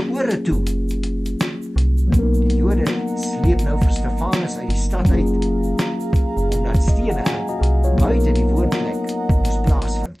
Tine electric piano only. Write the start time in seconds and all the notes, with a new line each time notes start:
Already playing: F#3 A#3 C#4 F4 G#4
2.07 F#3 A#3
2.13 B3 C#4
2.19 D#4 A#4
5.02 F#3 G#3
5.07 A#3 C#4 F4
5.13 G#4
6.89 D#5
7.10 F#5
7.25 G#5
7.49 F#4 D#5 A#5
7.59 G#4 F5
7.84 F4 C#5
7.92 F#3 A#3
7.98 B3 D#4
8.04 G#4
8.10 A#4